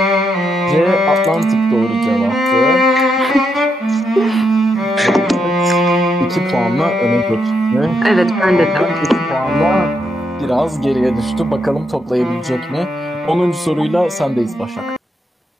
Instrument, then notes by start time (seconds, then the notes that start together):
cello
Already playing: G3
0.35 F3
0.84 G3
1.33 A3
1.82 A#3
2.31 C4
3.30 C#4
3.54 D4
3.78 A3
4.03 A#3
4.28 A3
4.77 G3
5.28 F3
6.29 F#3
6.79 G3
7.30 A3
7.82 A#3
8.35 G3
8.89 E3
9.43 D2 D3
9.99 F2
10.55 D2
10.62 E2
10.70 D2
12.17 F3
12.44 E3
12.71 D3
13.23 F3
13.75 A3
14.00 G3
14.25 A3
14.50 A#3
14.77 C4